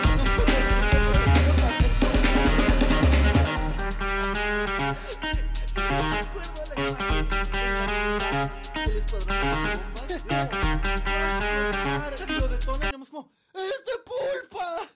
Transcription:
0.03 0.33 D#1 loud
0.03 0.12 D#3 loud
0.03 kick loud
0.03 ride medium
0.03 shaker soft
0.26 0.34 G3 medium
0.26 ride medium
0.26 shaker medium
0.38 0.65 D#1 medium
0.38 shaker soft
0.48 0.81 G3 medium
0.48 snare loud
0.48 clap loud
0.48 ride medium
0.48 shaker soft
0.59 snare soft
0.69 0.86 D#1 medium
0.69 ride medium
0.69 shaker medium
0.82 1.13 G#3 medium
0.82 shaker soft
0.92 1.21 D#1 loud
0.92 kick loud
0.92 ride medium
0.92 shaker soft
1.04 ride soft
1.14 1.23 G3 medium
1.14 kick medium
1.14 ride medium
1.14 shaker medium
1.26 1.59 D#2 loud
1.26 1.36 C#3 medium
1.26 shaker soft
1.35 snare loud
1.35 clap loud
1.35 ride medium
1.35 shaker soft
1.48 snare soft
1.57 1.67 A#1 loud
1.57 snare medium
1.57 ride medium
1.57 shaker medium
1.70 1.77 D#4 medium
1.70 shaker soft
1.80 2.09 D#1 loud
1.80 kick loud
1.80 ride medium
1.80 shaker soft
2.01 snare loud
2.01 ride medium
2.01 shaker medium
2.14 2.42 D#1 medium
2.14 snare loud
2.14 ride medium
2.14 shaker soft
2.24 2.35 G3 medium
2.24 snare loud
2.24 clap loud
2.24 ride medium
2.24 shaker soft
2.35 2.46 C#3 loud
2.35 snare loud
2.35 ride medium
2.45 2.63 D#1 medium
2.45 2.58 D#3 medium
2.45 snare loud
2.45 ride medium
2.45 shaker medium
2.58 2.66 G#3 medium
2.58 snare loud
2.58 ride medium
2.58 shaker soft
2.68 2.97 D#1 loud
2.68 snare loud
2.68 ride medium
2.68 shaker soft
2.81 snare loud
2.81 ride medium
2.90 2.99 D#3 medium
2.90 snare loud
2.90 ride medium
2.90 shaker medium
3.03 3.30 C#2 medium
3.03 snare loud
3.03 ride medium
3.03 shaker soft
3.13 snare loud
3.13 clap loud
3.13 ride medium
3.13 shaker soft
3.25 3.29 G#3 medium
3.25 snare soft
3.34 3.43 D#2 medium
3.34 3.40 C#3 medium
3.34 snare loud
3.34 ride medium
3.34 shaker medium
3.47 3.56 D#3 loud
3.47 shaker soft
3.57 5.31 D#1 medium
3.57 3.65 D#3 medium
3.57 shaker soft
3.79 3.87 G3 medium
3.79 shaker medium
3.91 shaker soft
4.01 4.34 G3 medium
4.01 shaker soft
4.23 shaker medium
4.35 4.66 G#3 medium
4.35 shaker soft
4.45 shaker soft
4.67 4.76 G3 medium
4.67 shaker medium
4.79 4.89 C#3 medium
4.79 shaker soft
4.89 shaker soft
5.11 shaker medium
5.23 5.30 D#4 medium
5.23 shaker soft
5.33 7.08 D#1 medium
5.33 shaker soft
5.55 shaker medium
5.67 shaker soft
5.77 5.88 G3 medium
5.77 shaker soft
5.90 5.99 C#3 medium
5.99 6.11 D#3 medium
5.99 shaker medium
6.11 6.18 G#3 medium
6.11 shaker soft
6.21 shaker soft
6.43 shaker medium
6.55 shaker soft
6.65 shaker soft
6.78 6.87 C#3 medium
6.87 shaker medium
7.00 7.09 G3 medium
7.00 shaker soft
7.09 8.84 D#1 medium
7.09 7.18 D#3 medium
7.09 shaker soft
7.32 7.40 G3 medium
7.32 shaker medium
7.44 shaker soft
7.54 7.87 G3 medium
7.54 shaker soft
7.76 shaker medium
7.88 8.19 G#3 medium
7.88 shaker soft
7.98 shaker soft
8.20 8.28 G3 medium
8.20 shaker medium
8.32 8.41 C#3 medium
8.32 shaker soft
8.42 shaker soft
8.64 shaker medium
8.76 8.83 D#4 medium
8.76 shaker soft
8.86 10.61 D#1 medium
8.86 shaker soft
9.08 shaker medium
9.20 shaker soft
9.30 9.41 G3 medium
9.30 shaker soft
9.42 9.52 C#3 medium
9.52 9.64 D#3 medium
9.52 shaker medium
9.64 9.71 G#3 medium
9.64 shaker soft
9.74 shaker soft
9.96 shaker medium
10.08 shaker soft
10.18 shaker soft
10.30 10.40 C#3 medium
10.40 shaker medium
10.52 10.62 G3 medium
10.52 shaker soft
10.62 12.37 D#1 medium
10.62 10.71 D#3 medium
10.62 shaker soft
10.84 10.93 G3 medium
10.84 shaker medium
10.97 shaker soft
11.07 11.40 G3 medium
11.07 shaker soft
11.29 shaker medium
11.41 11.72 G#3 medium
11.41 shaker soft
11.51 shaker soft
11.73 11.82 G3 medium
11.73 shaker medium
11.85 11.94 C#3 medium
11.85 shaker soft
11.95 shaker soft
12.17 shaker medium
12.29 12.36 D#4 medium
12.29 shaker soft
12.39 12.91 D#1 medium
12.39 shaker soft
12.61 shaker medium
12.73 shaker soft
12.83 12.91 G3 medium
12.83 shaker soft

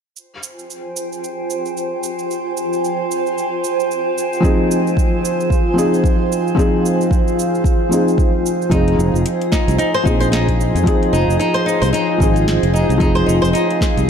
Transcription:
0.15 8.68 F4 medium
0.15 8.73 C5 medium
0.15 8.68 C5 medium
0.15 4.39 G5 medium
0.15 8.68 G#5 medium
0.15 shaker soft
0.43 shaker medium
0.59 shaker soft
0.70 shaker soft
0.96 shaker medium
1.13 shaker soft
1.24 shaker soft
1.50 shaker medium
1.66 shaker soft
1.77 shaker soft
2.03 shaker medium
2.19 shaker soft
2.31 shaker soft
2.57 shaker medium
2.73 shaker soft
2.84 shaker soft
3.11 shaker medium
3.26 shaker soft
3.38 shaker soft
3.64 shaker medium
3.80 shaker soft
3.91 shaker soft
4.18 shaker medium
4.33 shaker soft
4.40 5.72 F3 medium
4.40 5.74 C4 medium
4.40 5.74 D#4 medium
4.40 8.68 F5 medium
4.40 kick loud
4.44 5.75 G#4 medium
4.44 shaker soft
4.71 shaker medium
4.87 shaker soft
4.97 kick loud
4.97 shaker soft
5.25 shaker medium
5.40 shaker soft
5.50 kick loud
5.50 shaker soft
5.74 6.53 F3 medium
5.74 6.54 C4 medium
5.74 6.55 D#4 medium
5.78 6.55 G#4 medium
5.78 shaker medium
5.94 shaker soft
6.04 kick loud
6.04 shaker soft
6.32 shaker medium
6.48 shaker soft
6.55 7.87 F3 medium
6.55 7.88 C4 medium
6.55 7.89 D#4 medium
6.55 kick loud
6.59 7.89 G#4 loud
6.59 shaker soft
6.86 shaker medium
7.01 shaker soft
7.11 kick loud
7.11 shaker soft
7.28 shaker soft
7.39 shaker medium
7.55 shaker soft
7.64 kick loud
7.64 shaker soft
7.89 8.68 F3 medium
7.89 8.69 C4 medium
7.89 8.69 D#4 medium
7.89 shaker medium
7.93 8.70 G#4 medium
8.08 shaker soft
8.18 kick loud
8.18 shaker soft
8.46 shaker medium
8.62 shaker soft
8.69 8.94 F1 medium
8.69 10.02 F3 medium
8.69 10.03 C4 medium
8.69 9.24 D#4 medium
8.69 10.03 D#4 medium
8.69 14.10 F4 medium
8.69 14.10 G#4 medium
8.69 10.04 G#4 medium
8.69 14.10 C5 medium
8.69 14.10 D#5 medium
8.69 14.10 F5 medium
8.69 kick loud
8.69 closed hi-hat medium
8.69 shaker soft
8.88 closed hi-hat soft
8.99 9.11 F1 medium
8.99 shaker medium
9.14 9.23 F1 medium
9.14 shaker soft
9.26 closed hi-hat medium
9.26 shaker soft
9.41 closed hi-hat soft
9.52 9.77 D#4 medium
9.52 kick loud
9.52 snare medium
9.52 shaker medium
9.68 9.77 C2 medium
9.68 closed hi-hat soft
9.68 shaker soft
9.78 9.92 D#4 medium
9.78 closed hi-hat medium
9.78 shaker soft
9.94 10.05 C5 medium
10.03 10.70 A#1 medium
10.03 10.82 F3 medium
10.03 10.83 C4 medium
10.03 10.20 D#4 medium
10.03 10.84 D#4 medium
10.03 10.84 G#4 medium
10.03 kick medium
10.03 shaker medium
10.20 10.27 C5 medium
10.20 closed hi-hat soft
10.20 shaker soft
10.32 10.85 D#4 medium
10.32 snare medium
10.32 closed hi-hat medium
10.32 shaker soft
10.48 kick medium
10.48 closed hi-hat soft
10.61 shaker medium
10.75 10.84 F2 medium
10.75 closed hi-hat soft
10.75 shaker soft
10.83 12.16 F3 medium
10.83 12.17 C4 medium
10.83 12.17 D#4 medium
10.83 kick loud
10.83 closed hi-hat medium
10.88 12.18 G#4 loud
10.88 shaker soft
11.03 closed hi-hat soft
11.13 11.25 F1 medium
11.13 11.38 D#4 medium
11.13 shaker medium
11.28 11.37 F1 medium
11.28 shaker soft
11.39 11.53 D#4 medium
11.39 closed hi-hat medium
11.39 shaker soft
11.54 11.65 C5 medium
11.54 closed hi-hat soft
11.66 11.81 D#4 medium
11.66 shaker medium
11.82 11.91 C2 medium
11.82 11.88 C5 medium
11.82 closed hi-hat soft
11.82 shaker soft
11.93 12.45 D#4 medium
11.93 closed hi-hat medium
11.93 shaker soft
12.18 12.57 G#1 medium
12.18 12.96 F3 medium
12.18 12.98 C4 medium
12.18 12.98 D#4 medium
12.18 kick loud
12.18 shaker medium
12.22 12.99 G#4 medium
12.36 closed hi-hat soft
12.36 shaker soft
12.48 snare medium
12.48 closed hi-hat medium
12.48 shaker soft
12.63 12.83 F1 medium
12.63 closed hi-hat soft
12.73 12.99 D#4 medium
12.73 shaker medium
12.89 12.98 C2 medium
12.89 closed hi-hat soft
12.89 shaker soft
12.98 13.23 F1 loud
12.98 14.10 F3 medium
12.98 14.10 C4 medium
12.98 13.14 D#4 medium
12.98 14.10 D#4 medium
12.98 kick loud
12.98 closed hi-hat medium
13.02 14.10 G#4 loud
13.02 shaker soft
13.15 13.26 C5 medium
13.15 closed hi-hat soft
13.26 13.40 F1 medium
13.26 13.41 D#4 medium
13.26 shaker medium
13.42 13.52 F1 medium
13.42 13.49 C5 loud
13.42 shaker soft
13.53 14.06 D#4 medium
13.53 closed hi-hat medium
13.53 shaker soft
13.71 closed hi-hat soft
13.81 kick loud
13.81 snare medium
13.81 shaker medium
13.97 14.06 C2 medium
13.97 closed hi-hat soft
13.97 shaker soft

